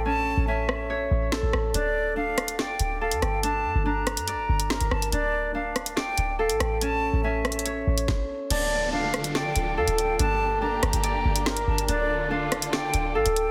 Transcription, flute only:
X:1
M:4/4
L:1/8
Q:1/4=142
K:Dm
V:1 name="Flute"
a2 e4 z2 | d2 f2 g2 f g | a2 b4- b a | d2 f2 g2 f g |
a2 e4 z2 | d2 f2 g2 f g | a2 b4- b a | d2 f2 g2 f g |]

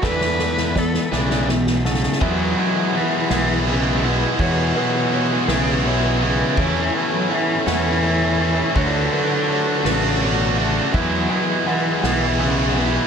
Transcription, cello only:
X:1
M:6/8
L:1/16
Q:3/8=55
K:Emix
V:1 name="Cello" clef=bass
B4 A2 C,2 B,,2 C,2 | F,4 E,2 E,2 C,2 B,,2 | B,,6 C,2 B,,2 C,2- | C, E,2 F, E,2 E,6 |
D,6 C,2 B,,2 C,2 | F,4 E,2 E,2 C,2 B,,2 |]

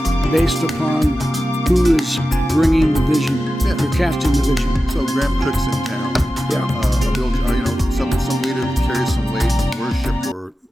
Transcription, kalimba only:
X:1
M:4/4
L:1/16
Q:"Swing 16ths" 1/4=93
K:Fdor
V:1 name="Kalimba" clef=bass
F, z C, z B, C2 C, G, z D B, C, C, z F | F, z C, z B, C2 C, G, z C,2 B, C2 C | F, z C, z B, C2 C, G, z C,2 B, C2 C | F, z C, z B, C2 C, G, z C,2 B, C2 C |]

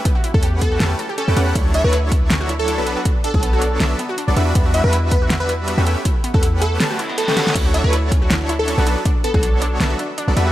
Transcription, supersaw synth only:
X:1
M:4/4
L:1/16
Q:"Swing 16ths" 1/4=160
K:Bm
V:1 name="Supersaw synth"
z3 [A,CGBf]4- [A,CGBf] [A,CGBa]2 z3 [A,CGBg] [A,CGBf]2 | [F,DEAc]3 [F,DEAc]8- [F,DEAc]2 [F,B,DAB]2 z | z3 [F,B,DAc]4- [F,B,DAc] [F,B,DAe]2 z3 [F,B,DAd] [G,DFBe]2 | [G,DFBe]3 [G,DFBe]8- [G,DFBe]2 [A,CGBe]2 z |
z3 [A,CGBf]4- [A,CGBf] [A,CGBa]2 z3 [A,CGBg] [A,CGBf]2 | [F,DEAc]3 [F,DEAc]8- [F,DEAc]2 [F,B,DAB]2 z | z3 [F,B,DAc]4- [F,B,DAc] [F,B,DAe]2 z3 [F,B,DAd] [G,DFBe]2 |]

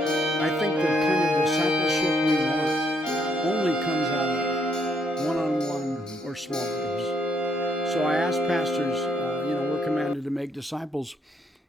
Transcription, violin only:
X:1
M:4/4
L:1/16
Q:1/4=70
K:Fm
V:1 name="Violin"
g2 f g a4 g4 g4 | f12 z4 | f16 |]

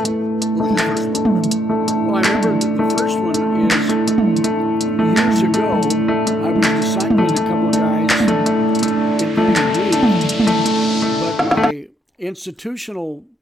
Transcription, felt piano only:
X:1
M:4/4
L:1/8
Q:"Swing 16ths" 1/4=164
K:Clyd
V:1 name="Felt piano"
A,3 A, A,2 A,2- | A, A, A,2 A,3 A, | A,2 A,3 A, A,2 | A,3 A, A, z A, z |
z A, A,2 A,3 A, | A,2 A,3 A, A,2 | A,3 A, A,2 A,2- | A, A, A,2 A, z2 A, |]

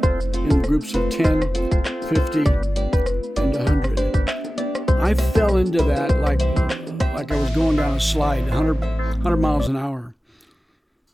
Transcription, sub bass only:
X:1
M:4/4
L:1/16
Q:"Swing 16ths" 1/4=99
K:Am
V:1 name="Sub bass" clef=bass
F,,,3 E,,,2 z F,,, z F,,,3 F,,, z4 | G,,,3 F,,,2 z G,,, z G,,,3 G,,, z4 | C,,3 B,,,2 z C,, z C,,3 C,, z4 | A,,,16 |]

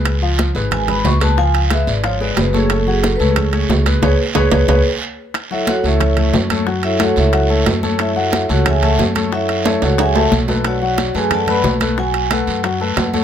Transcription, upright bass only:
X:1
M:4/4
L:1/8
Q:1/4=181
K:F#m
V:1 name="Upright bass" clef=bass
C,,3 G,,,3 C,,2- | C,,3 G,,,3 F,,,2- | F,,,3 C,,3 C,,2 | C,, z C,, C,, C,, z3 |
z3 C,,3 F,,2- | F,,3 C,,3 F,,2- | F,,3 C,,3 F,,2- | F,,3 C,,3 B,,,2- |
B,,,3 F,,3 B,,,2- | B,,,3 F,,3 F,,2 |]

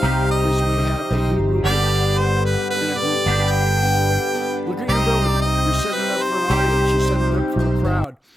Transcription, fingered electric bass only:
X:1
M:3/4
L:1/8
Q:1/4=112
K:Cm
V:1 name="Fingered electric bass" clef=bass
C,,4 =B,,, G,,, | G,,,4 z2 | G,,,4 z2 | C,,4 z2 |
C,,4 =B,,, G,,, |]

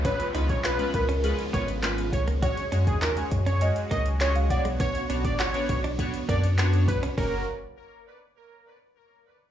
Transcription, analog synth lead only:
X:1
M:4/4
L:1/16
Q:1/4=101
K:F#
V:1 name="Analog synth lead"
B2 z c B2 B z3 c z3 c z | c2 z G A z2 c2 z d z c z =d z | c2 z =d c2 c z3 d z3 B z | A2 z12 z2 |]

